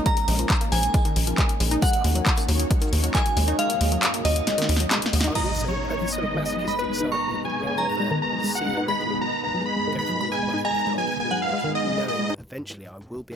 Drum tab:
CC |------------------------------------------------|------------------------------------------------|------------------------------------------------|x-----------------------------------------------|
HH |x--x--o--x--x--x--o--x--x--x--o--x--x--x--o--x--|x--x--o--x--x--x--o--x--x--x--o--x--x--x--o--x--|x--x--o--x--x--x--o--x--x--x--o--x--x--x--o--x--|------------------------------------------------|
CP |------------x-----------------------x-----------|------------x-----------------------x-----------|------------x-----------------------x-----------|------------------------------------------------|
SD |------------------------------------------------|------------------------------------------------|------------------------o---o---o---o---o---o---|------------------------------------------------|
BD |o-----------o-----------o-----------o-----------|o-----------o-----------o-----------o-----------|------------------------------------------------|------------------------------------------------|

CC |------------------------------------------------|------------------------------------------------|------------------------------------------------|
HH |------------------------------------------------|------------------------------------------------|------------------------------------------------|
CP |------------------------------------------------|------------------------------------------------|------------------------------------------------|
SD |------------------------------------------------|------------------------------------------------|------------------------------------------------|
BD |------------------------------------------------|------------------------------------------------|------------------------------------------------|